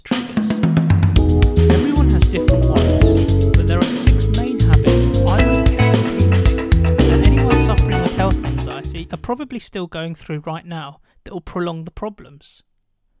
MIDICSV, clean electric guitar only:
0, 0, Header, 1, 3, 480
1, 0, Start_track
1, 0, Key_signature, 4, "major"
1, 0, Tempo, 529568
1, 1054, Time_signature, 4, 2, 24, 8
1, 10386, End_track
2, 0, Start_track
2, 0, Title_t, "Clean electric guitar"
2, 0, Program_c, 0, 27
2, 4880, Note_on_c, 0, 60, 68
2, 4885, Note_on_c, 0, 64, 79
2, 4887, Note_on_c, 0, 71, 77
2, 4891, Note_on_c, 0, 76, 74
2, 5106, Note_off_c, 0, 60, 0
2, 5109, Note_off_c, 0, 64, 0
2, 5109, Note_off_c, 0, 71, 0
2, 5111, Note_off_c, 0, 76, 0
2, 5247, Note_on_c, 0, 78, 55
2, 5251, Note_on_c, 0, 71, 53
2, 5253, Note_on_c, 0, 64, 48
2, 5255, Note_on_c, 0, 60, 45
2, 5349, Note_off_c, 0, 60, 0
2, 5356, Note_off_c, 0, 64, 0
2, 5360, Note_off_c, 0, 71, 0
2, 5368, Note_off_c, 0, 78, 0
2, 6800, Note_on_c, 0, 59, 77
2, 6805, Note_on_c, 0, 66, 75
2, 6810, Note_on_c, 0, 69, 77
2, 6812, Note_on_c, 0, 75, 78
2, 7026, Note_off_c, 0, 59, 0
2, 7028, Note_off_c, 0, 66, 0
2, 7030, Note_off_c, 0, 69, 0
2, 7031, Note_off_c, 0, 75, 0
2, 7179, Note_on_c, 0, 78, 48
2, 7180, Note_on_c, 0, 69, 47
2, 7190, Note_on_c, 0, 66, 40
2, 7191, Note_on_c, 0, 59, 44
2, 7286, Note_off_c, 0, 59, 0
2, 7288, Note_off_c, 0, 66, 0
2, 7290, Note_off_c, 0, 69, 0
2, 7299, Note_off_c, 0, 78, 0
2, 10386, End_track
3, 0, Start_track
3, 0, Title_t, "Muted clean electric guitar strokes"
3, 5126, Note_on_c, 9, 29, 39
3, 5217, Note_off_c, 9, 29, 0
3, 5360, Note_on_c, 9, 29, 33
3, 5451, Note_off_c, 9, 29, 0
3, 5487, Note_on_c, 9, 29, 36
3, 5577, Note_off_c, 9, 29, 0
3, 5729, Note_on_c, 9, 29, 45
3, 5819, Note_off_c, 9, 29, 0
3, 5851, Note_on_c, 9, 29, 31
3, 5941, Note_off_c, 9, 29, 0
3, 5965, Note_on_c, 9, 29, 33
3, 6055, Note_off_c, 9, 29, 0
3, 6205, Note_on_c, 9, 29, 38
3, 6296, Note_off_c, 9, 29, 0
3, 6330, Note_on_c, 9, 29, 28
3, 6420, Note_off_c, 9, 29, 0
3, 6452, Note_on_c, 9, 29, 31
3, 6542, Note_off_c, 9, 29, 0
3, 6683, Note_on_c, 9, 29, 47
3, 6773, Note_off_c, 9, 29, 0
3, 7053, Note_on_c, 9, 29, 30
3, 7143, Note_off_c, 9, 29, 0
3, 7297, Note_on_c, 9, 29, 37
3, 7388, Note_off_c, 9, 29, 0
3, 7416, Note_on_c, 9, 29, 48
3, 7506, Note_off_c, 9, 29, 0
3, 7647, Note_on_c, 9, 29, 38
3, 7738, Note_off_c, 9, 29, 0
3, 7773, Note_on_c, 9, 29, 33
3, 7864, Note_off_c, 9, 29, 0
3, 7891, Note_on_c, 9, 29, 42
3, 7981, Note_off_c, 9, 29, 0
3, 8133, Note_on_c, 9, 29, 32
3, 8224, Note_off_c, 9, 29, 0
3, 8247, Note_on_c, 9, 29, 29
3, 8337, Note_off_c, 9, 29, 0
3, 8374, Note_on_c, 9, 29, 42
3, 8465, Note_off_c, 9, 29, 0
3, 8611, Note_on_c, 9, 29, 54
3, 8702, Note_off_c, 9, 29, 0
3, 10386, End_track
0, 0, End_of_file